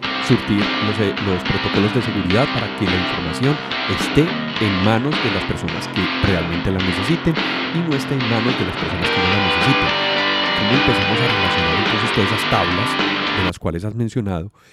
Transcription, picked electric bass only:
X:1
M:4/4
L:1/8
Q:1/4=107
K:Fdor
V:1 name="Picked electric bass" clef=bass
C,, C,, C,, C,, C,, C,, C,, E,, | C,, C,, C,, C,, C,, C,, C,, E,, | F,,, F,,, F,,, F,,, F,,, F,,, F,,, A,,, | F,,, F,,, F,,, F,,, F,,, F,,, F,,, A,,, |
[K:Gphr] G,,,2 G,,, G,,, G,,, F,, G,, D,, | G,,,2 G,,, G,,, G,,, F,, G,, D,, |]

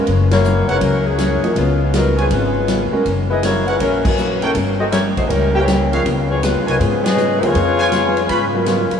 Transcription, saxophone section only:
X:1
M:4/4
L:1/8
Q:"Swing" 1/4=160
K:Dbmix
V:1 name="Saxophone section"
z [B,_FGd]2 [A,DFc] [G,DFB] [G,DFA]3 | [A,CDF]2 [G,CEB] [F,CDA] [A,DFc]3 z | z [C_FAe] [B,FGd] [A,DFc] [G,DFB] [_F,B,DG]2 z | z [=CG=Ae] [B,=E=Gd] [=A,_E_G=c] [=G,D=EB] [=E,B,D=G]2 z |
z [CFAd] [A,DFc] [G,CEB] [F,CDA] [DAce]2 [CFAd]- | [CFAd]6 z2 |]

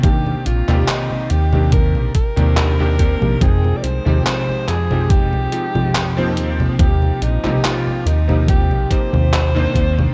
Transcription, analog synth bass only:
X:1
M:4/4
L:1/16
Q:"Swing 16ths" 1/4=71
K:Eb
V:1 name="Analog synth bass" clef=bass
E,, z B,,, E,, z2 E,,3 B,,, z E,,3 E,, B,,, | F,, z C,, E,, z2 F,,3 C,, z F,,3 E,, z | E,, z B,,, C,, z2 E,,3 B,,, z E,,3 E,, z |]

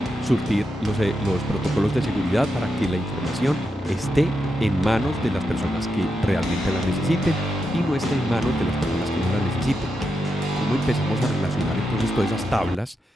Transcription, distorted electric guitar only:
X:1
M:4/4
L:1/8
Q:1/4=75
K:Bm
V:1 name="Distorted electric guitar" clef=bass
[B,,,F,,B,,] [B,,,F,,] [C,,^G,,C,]2 [D,,A,,D,] [B,,,F,,B,,]2 [=G,,D,G,] | [B,,,F,,B,,] [B,,,F,,] [C,,^G,,C,]2 [D,,A,,D,] [B,,,F,,B,,] [A,,E,A,]2 | [B,,,F,,B,,] [F,,C,F,] [G,,D,G,] [B,,,F,,] [B,,,F,,B,,] [D,,A,,D,] [E,,B,,E,] [B,,,F,,B,,] | [B,,,F,,] [G,,D,G,]4 [B,,,F,,B,,] [A,,E,A,] [B,,,F,,] |]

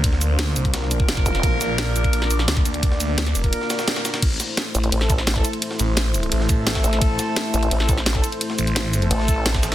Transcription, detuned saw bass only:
X:1
M:4/4
L:1/8
Q:1/4=172
K:Aphr
V:1 name="Detuned saw bass" clef=bass
D,,3 C,,3 F,,, z | B,,,3 B,,,3 D,,2- | D,,3 F,,, z4 | A,,, z6 z |
z A,,,3 A,,,3 z | A,,, z6 z | z A,,,3 z3 A,,, |]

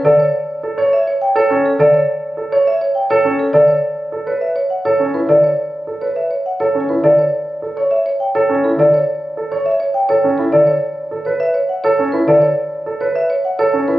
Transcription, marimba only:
X:1
M:3/4
L:1/16
Q:1/4=103
K:D
V:1 name="Marimba"
d c z3 c e c g c z A | d c z3 c e c g c z A | d c z3 c e c f c z B | d c z3 c e c f c z B |
d c z3 c e c g c z A | d c z3 c e c g c z A | d c z3 c e c f c z B | d c z3 c e c f c z B |]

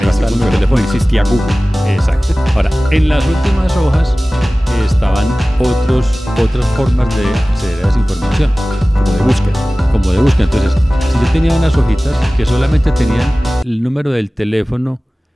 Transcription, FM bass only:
X:1
M:4/4
L:1/16
Q:"Swing 16ths" 1/4=123
K:G
V:1 name="FM bass" clef=bass
G,,,3 G,,,3 G,,,3 G,,,2 G,,, G,,2 G,,2 | C,,3 C,,3 C,,3 C,,2 C,, C,,2 C,,2 | B,,,3 B,,,3 B,,,3 B,,,2 B,,, B,,,2 B,,,2 | A,,,3 A,,,3 A,,,3 A,,,2 A,,,2 A,,,3 |
G,,,3 G,,,3 G,,,3 G,,,2 G,,, G,,2 G,,,2 | C,,3 C,,3 C,,3 C,,2 C,, C,,2 C,,2 | B,,,3 B,,,3 B,,,3 B,,,2 B,,, B,,,2 B,,,2 |]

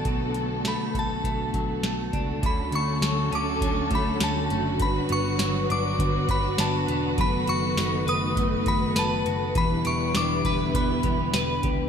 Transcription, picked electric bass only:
X:1
M:4/4
L:1/16
Q:1/4=101
K:D
V:1 name="Picked electric bass" clef=bass
B,,,4- B,,, z B,,,2 B,,,2 B,,,2 B,,,2 C,,2 | D,,2 D,,2 D,,2 D,,2 D,,2 D,,2 D,,2 F,,,2 | G,,,2 G,,,2 G,,,2 G,,,2 G,,,2 G,,,2 G,,,2 E,,,2 | F,,,2 F,,,2 F,,,2 F,,,2 F,,,2 F,,,2 F,,,2 F,,,2 |
E,,,2 E,,,2 E,,,2 E,,,2 E,,,2 E,,,2 E,,,2 C,,2 |]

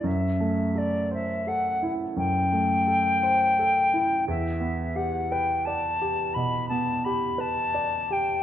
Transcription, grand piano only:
X:1
M:12/8
L:1/8
Q:3/8=57
K:Ador
V:1 name="Grand piano"
F,, A, A c A E F,, A, A c A E | E,, B, G B d G B,, B, G B d G |]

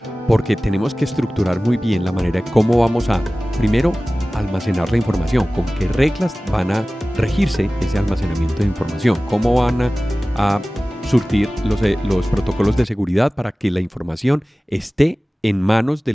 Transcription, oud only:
X:1
M:4/4
L:1/16
Q:"Swing 16ths" 1/4=112
K:Gmix
V:1 name="Oud"
z16 | B, D E F B, D E F B, D E F B, D E F | B, D E F B, D E F B, D E F B, D E F | B, C E G B, C E G B, C E G B, C E G |
B, C E G B, C E G B, C E G B, C E G | B, D E F B, D E F B, D E F B, D E F |]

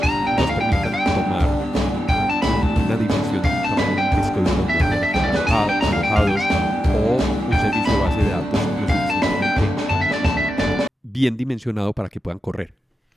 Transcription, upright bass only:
X:1
M:4/4
L:1/8
Q:"Swing" 1/4=176
K:G
V:1 name="Upright bass" clef=bass
G,,, B,,, D,, z E,, z E,, z | C,, z B,,, z G,,, z B,,, z | D,, F,, A,, z C, z B,, z | G,,, z B,,, z G,,, z B,,, z |
G,,, B,,, D,, z E,, z E,, z | C,, z B,,, z G,,, z C,, z | D,, F,, A,, z C, z B,, z | G,, z F,, z D,, z F,,, z |]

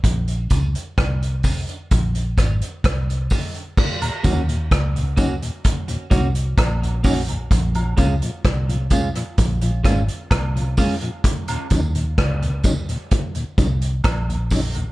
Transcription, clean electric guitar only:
X:1
M:4/4
L:1/8
Q:1/4=64
K:Ebdor
V:1 name="Clean electric guitar"
z [A,DF] z [A,DF] z [A,DF] z [A,DF] | z [B,DG] z [B,DG] z [B,DG] z [B,DG] | z [A,DF] z [A,DF] z [A,DF] z [A,DF] | z8 |]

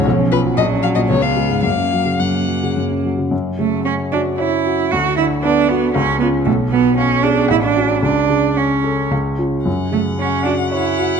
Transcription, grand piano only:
X:1
M:3/4
L:1/16
Q:1/4=114
K:F#
V:1 name="Grand piano" clef=bass
B,,, C E, B,, A,,, C F, A,, C,, C G, G,, | F,, C F, C, F,, C F, C, F,, C F, C, | [K:F#m] F,,2 C,2 C2 F2 c2 F2 | D,,2 D,2 B,2 F2 C,,2 [C^E]2 |
B,,,2 B,,2 C2 G2 A,,,2 [CF]2 | C,,2 C,2 C2 A2 C,,2 [C^E]2 | F,,2 C,2 C2 F2 c2 F2 |]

